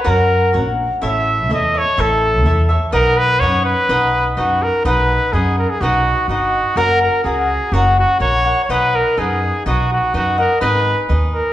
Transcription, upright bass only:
\new Staff \with { instrumentName = "Upright bass" } { \clef bass \time 2/4 \key b \major \tempo 4 = 125 fis,4 ais,,4 | a,,4 e,4 | a,,4 e,4 | b,,4 fis,4 |
b,,4 fis,4 | b,,4 fis,4 | b,,4 g,,4 | fis,,4 cis,4 |
fis,,4 ais,,4 | b,,4 fis,4 | b,,4 fis,4 | gis,,4 dis,4 | }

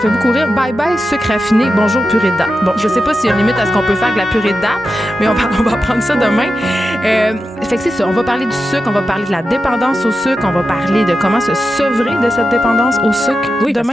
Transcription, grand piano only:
\new Staff \with { instrumentName = "Grand piano" } { \clef bass \time 4/4 \key fis \major \tempo 4 = 72 fis,8 gis8 eis'8 gis8 fis,8 fis8 dis'8 fis8 | b,,8 fis8 dis'8 fis8 gis,,8 <b dis'>8 cis,8 <b cis'>8 | fis,8 fis8 cis'8 fis8 cis8 fis8 cis'8 fis8 | \key des \major \tuplet 3/2 { des,8 des'8 f'8 aes8 des'8 aes8 aes,8 des'8 f'8 aes8 des'8 aes8 } | }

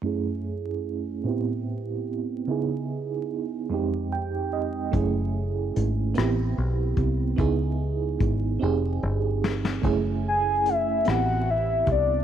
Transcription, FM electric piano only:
\new Staff \with { instrumentName = "FM electric piano" } { \time 6/8 \key fis \dorian \tempo 4. = 49 << { r2. | r2 g''8 ees''8 | r2. | r2. |
r2. | } \\ { <fis, a cis' e' gis'>4. <a, b c' e' g'>4. | <cis b dis' e' gis'>4. <f, aes c' ees' g'>4. | <a cis' e' gis'>4. <b c' e' g'>4. | <b dis' e' gis'>4. <c' ees' g' aes'>4. |
<a cis' e' gis'>4. <b c' e' g'>4. | } >> }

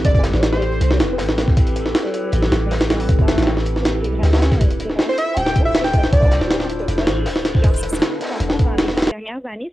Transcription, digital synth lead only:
\new Staff \with { instrumentName = "Digital synth lead" } { \time 4/4 \key a \minor \tempo 4 = 158 d''16 d''16 r8. c''4 r4. r16 | r1 | r1 | r4 r16 c''16 e''8 g''8 r16 e''8 g''8 r16 |
d''8. r2. r16 | r1 | }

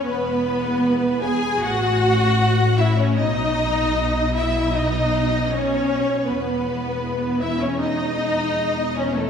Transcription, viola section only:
\new Staff \with { instrumentName = "Viola section" } { \time 4/4 \key e \major \tempo 4 = 78 b4. gis'8 fis'4. e'16 cis'16 | dis'4. e'8 dis'4 cis'4 | b4. e'16 cis'16 dis'4. cis'16 a16 | }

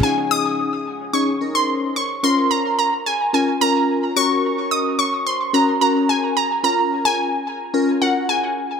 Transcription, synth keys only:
\new Staff \with { instrumentName = "Synth keys" } { \time 4/4 \key des \major \tempo 4 = 109 <des' ees' aes'>4 r4 <des' ees' aes'>8 <des' ees' bes'>4 r8 | <des' f' bes'>4 r4 <des' f' bes'>8 <des' f' bes'>4 <des' ges' bes'>8~ | <des' ges' bes'>4 r4 <des' ges' bes'>8 <des' ges' bes'>4 r8 | <des' f' bes'>4 r4 <des' f' bes'>8 <des' f' bes'>4 r8 | }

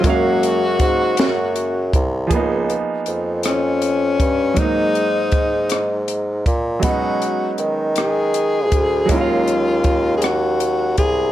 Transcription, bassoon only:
\new Staff \with { instrumentName = "Bassoon" } { \clef bass \time 6/8 \key cis \mixolydian \tempo 4. = 53 fis,4 gis,8 fis,4 bis,,8 | cis,8 r8 eis,4. g,8 | gis,2~ gis,8 ais,8 | b,8 r8 dis4. d,8 |
dis,2~ dis,8 bis,,8 | }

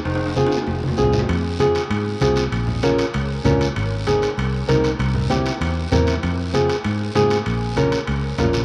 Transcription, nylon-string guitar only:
\new Staff \with { instrumentName = "Nylon-string guitar" } { \time 4/4 \key f \minor \tempo 4 = 195 r4 <c' f' aes'>8 r4. <c' f' aes'>8 r8 | r4 <c' f' aes'>8 r4. <c' f' aes'>8 r8 | r4 <des' f' bes'>8 r4. <des' f' bes'>8 r8 | r4 <c' ees' aes'>8 r4. <c' ees' bes'>8 r8 |
r4 <c' e' g'>8 r4. <c' e' bes'>8 r8 | r4 <c' f' aes'>8 r4. <c' f' aes'>8 r8 | r4 <des' f' bes'>8 r4. <des' f' bes'>8 r8 | }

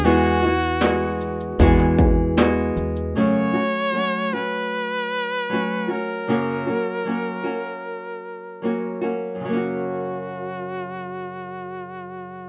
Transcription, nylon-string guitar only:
\new Staff \with { instrumentName = "Nylon-string guitar" } { \time 4/4 \key e \mixolydian \tempo 4 = 77 <e gis b e' fis'>8 <b e' fis'>8 <gis b e' fis'>4 <e gis b e' fis'>4 <gis b e' fis'>4 | <fis, cis fis a cis' fis'>8 <fis a cis' fis'>8 <fis a cis' fis'>8 <fis a cis' fis'>4. <fis a cis' fis'>8 <fis cis' fis'>8 | <fis, cis fis ais cis' fis'>8 <fis ais cis' fis'>8 <fis ais cis' fis'>8 <fis ais cis' fis'>4. <fis ais cis' fis'>8 <fis ais cis' fis'>8 | <fis, cis fis ais cis' fis'>1 | }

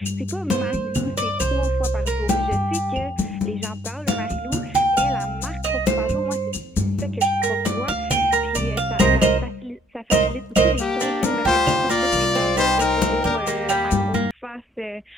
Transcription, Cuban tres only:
\new Staff \with { instrumentName = "Cuban tres" } { \time 4/4 \key c \dorian \tempo 4 = 134 r4 c''4. d''8 c''4~ | c''8 bes'8 g'4. r4. | r4 f''4. g''8 f''4~ | f''8 ees''8 c''4. r4. |
g''8 bes'8 d''8 f''8 g''8 bes'8 d''8 f''8 | <bes' c'' ees''>8 <bes' c'' ees''>8 r4. <bes' c'' ees''>8 r8 <bes' c'' ees''>8 | r8 d'4 g4 bes4 c'8 | g8 c'4 g'8 bes8 g4 bes8 | }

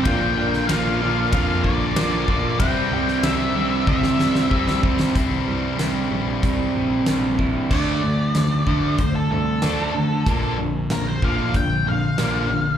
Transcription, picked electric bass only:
\new Staff \with { instrumentName = "Picked electric bass" } { \clef bass \time 4/4 \key c \mixolydian \tempo 4 = 94 bes,,8 bes,,8 bes,,4 f,8 bes,,8 bes,,8 bes,,8 | c,8 c,8 c,8 c,8 c,4 c,8 c,8 | c,8 c,8 c,8 bes,,8 c,8 bes,,8 bes,,4 | d,8 d,8 d,8 d,8 d,8 c,8 d,8 d8 |
bes,,8 bes,,8 bes,,8 bes,,8 bes,,4 bes,,8 bes,,8 | }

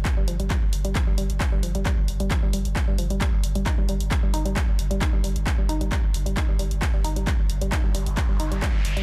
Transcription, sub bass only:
\new Staff \with { instrumentName = "Sub bass" } { \clef bass \time 4/4 \key ees \lydian \tempo 4 = 133 r16 g,,16 g,,16 g,,16 r16 g,,16 g,,16 g,,16 r16 g,,16 g,,16 g,,16 r16 g,,16 g,,16 g,,16 | r16 g,,16 g,,16 g,,16 r16 g,,16 g,,16 g,,16 r16 g,,16 g,,16 g,,16 r16 g,,16 g,,16 g,,16 | r16 g,,16 g,,16 g,,16 r16 g,,16 g,,16 g,,16 r16 g,,16 g,,16 g,,16 r16 g,,16 g,,16 g,,16 | r16 g,,16 g,,16 g,,16 r16 g,,16 g,,16 g,,16 r16 g,,16 g,,16 g,,16 r16 g,,16 g,,16 g,,16 |
r16 g,,16 g,,16 g,,16 r16 g,,16 g,,16 g,,16 r16 g,,16 g,,16 g,,16 r16 g,,16 g,,16 g,,16 | }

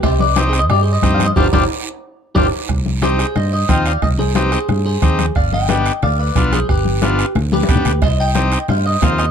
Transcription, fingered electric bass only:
\new Staff \with { instrumentName = "Fingered electric bass" } { \clef bass \time 4/4 \key c \minor \tempo 4 = 180 c,2 g,4 g,4 | g,,8 g,,8 r2 g,,8 r8 | c,2 g,4 ees,4 | c,2 g,4 ees,4 |
g,,2 d,4 b,,4 | g,,2 d,4 f,8 d,8 | c,2 g,4 ees,4 | }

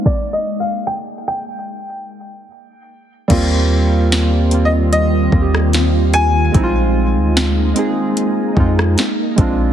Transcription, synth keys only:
\new Staff \with { instrumentName = "Synth keys" } { \time 4/4 \key ees \major \tempo 4 = 74 r1 | <g bes c' f'>4 r8 <g bes c' f'>8 r8 <g bes c' f' g'>4 r8 | <aes c' ees' fes' f'>4 r8 <aes c' ees' aes'>8 r8 <aes c' ees' f'>8 r8 <aes c' d' f'>8 | }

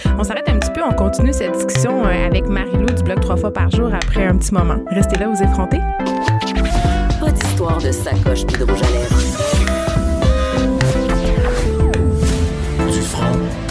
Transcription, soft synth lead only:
\new Staff \with { instrumentName = "Soft synth lead" } { \time 4/4 \key f \lydian \tempo 4 = 106 r8 d''8 e''4 c''4 c''4 | b'8 b'2 r4. | r8 e''8 g''4 g''8 a''4 e''16 f''16~ | f''8. r2. r16 |
r8 d''8 e''4 c''4 c''4 | b'8 a'2 r4. | }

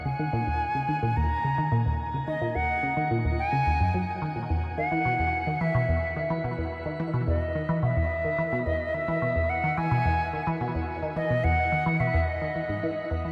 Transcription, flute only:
\new Staff \with { instrumentName = "Flute" } { \time 4/4 \key fes \lydian \tempo 4 = 108 aes''2 bes''4. r8 | ees''8 ges''4 r8 aes''4. r8 | r8 ges''4. e''4. r8 | r4 dis''4 e''4. dis''8 |
e''4 ges''8 gis''4. r4 | dis''8 ges''4 e''8 dis''4. r8 | }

